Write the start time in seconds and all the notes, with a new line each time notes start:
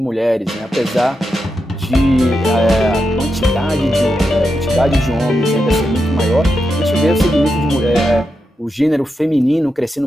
0.47 snare
0.72 snare
0.85 snare
0.96 snare
1.21 snare
1.33 snare
1.44 mid tom
1.57 mid tom
1.70 mid tom
1.82 mid tom
1.93 F1 F3 F4 E5, kick, closed hi-hat
2.19 F2 E4 C5, closed hi-hat
2.32 G4
2.45 A3 F4 A4, closed hi-hat
2.57 C5
2.69 F1 E4 A4, kick, snare, closed hi-hat
2.81 G4
2.93 F1 C3 F4 A4, closed hi-hat
3.18 A#4, closed hi-hat
3.43 G1 G3 A#4 C5, kick, closed hi-hat
3.57 A#4
3.68 F4 C5, closed hi-hat
3.79 D5
3.93 D4 A#4 D5, closed hi-hat
4.04 A4
4.17 F1 G3 A#4, kick, snare, closed hi-hat
4.31 D5
4.44 F3 A#4, closed hi-hat
4.67 E3 D5, closed hi-hat
4.93 D2 D3 F4 E5, kick, closed hi-hat
5.18 D3 C4 C5, closed hi-hat
5.30 G4
5.43 A3 F4 A4, closed hi-hat
5.56 C5
5.69 D2 C3 A4, kick, snare, closed hi-hat
5.81 G4
5.95 E2 D3 A4, closed hi-hat
6.19 E3 A#4, closed hi-hat
6.44 F2 F3 F4 C5, kick, closed hi-hat
6.57 A#4
6.69 D4 C5, closed hi-hat
6.82 D5
6.94 A3 F4 D5, closed hi-hat
7.08 A4
7.20 D2 D4 C5, kick, snare, closed hi-hat
7.33 D5
7.43 C3 F4 A4, closed hi-hat
7.70 C5, closed hi-hat
7.95 F1 F3 A3 D4 F4 A4, snare, crash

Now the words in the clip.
mulheres, né? apesar de a quantidade de né, a quantidade de homens ainda ser muito maior, a gente vê o segmento de é, é, o gênero feminino crescendo